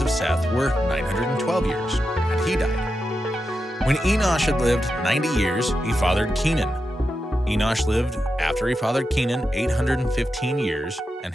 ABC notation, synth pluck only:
X:1
M:4/4
L:1/16
Q:"Swing 16ths" 1/4=128
K:F#dor
V:1 name="Synth pluck"
A f F z2 f A F F A f F z2 f A | F F A f F z2 f A F F A f F z2 | f G F F G f F z2 f G F F G f F | z2 f G F F G f F z2 E E F F F |
F A f F z2 f A F F A f F z2 f | A F F A f F z2 f A F F A f F z |]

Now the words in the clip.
of Seth were 912 years, and he died. When Enosh had lived 90 years, he fathered Kenan. Enosh lived after he fathered Kenan 815 years and